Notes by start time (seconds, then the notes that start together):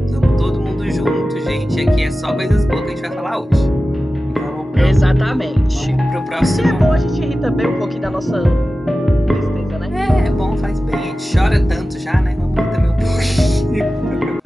Already playing: F#1 C#3 F#3 B3 E4 A4 C#5
0.21 G#1 C3 F3 A#3 C5, kick, closed hi-hat
0.26 D#4 G#4
0.66 closed hi-hat
0.84 C3 F3 A#3
0.88 D#4 G#4
1.05 A#4, cross-stick, closed hi-hat
1.46 G#1 C5, closed hi-hat
1.68 C3 F3 A#3
1.72 D#4 F4
1.87 D#5, kick, closed hi-hat
2.27 C3 F3 A#3 D#5, closed hi-hat
2.31 D#4 F#4
2.39 G#4
2.51 F#1, kick
2.70 C5, cross-stick, closed hi-hat
3.11 C#5, closed hi-hat
3.50 C#2 C3 F3 A#3 C#5, kick, closed hi-hat
3.54 D#4 G#4
3.94 closed hi-hat
4.15 closed hi-hat
4.35 cross-stick, closed hi-hat
4.73 C2 C3 F3 A#3, kick, closed hi-hat
4.77 D#4 G4
4.85 G#4
4.96 kick
5.16 closed hi-hat
5.40 cross-stick
5.57 kick, closed hi-hat
5.81 C2, closed hi-hat
5.99 G#5, closed hi-hat
6.38 G#1 C3 F3 A#3, closed hi-hat
6.42 D#4 G#4, snare
6.65 snare
6.80 A#1 C3 F3 A#3 F5, kick, closed hi-hat
6.84 D#4 G#4
7.23 closed hi-hat
7.43 C3 F3 A#3
7.47 D#4 F4
7.63 C#5, cross-stick, closed hi-hat
8.03 A#1, closed hi-hat
8.24 C3 F3 A#3
8.28 D#4 F4
8.45 C5, kick, closed hi-hat
8.84 C3 F3 A#3 D5, closed hi-hat
8.88 D#4 G#4
9.08 G#1, kick
9.25 G1 C#3 F#3 B3, closed hi-hat
9.29 E4 A4, cross-stick
9.70 closed hi-hat
10.08 F#1 C3 F3 A#3 D#5, kick, closed hi-hat
10.12 D#4 G#4
10.52 closed hi-hat
10.92 F5, cross-stick, closed hi-hat
11.31 F#1 C3 F3 A#3, kick, closed hi-hat
11.35 D#4 G#4
11.54 kick
11.74 closed hi-hat
12.14 kick, closed hi-hat
12.38 F1
12.56 A1 E5, cross-stick, closed hi-hat
12.78 kick
12.95 F#1 C#3 F#3 B3, closed hi-hat
13.00 E4 A4
13.36 G#1 C3 F3 A#3 D#5, kick, closed hi-hat
13.41 D#4 G#4
13.80 D#5, closed hi-hat
14.00 C3 F3 A#3
14.04 D#4 F4
14.21 cross-stick, closed hi-hat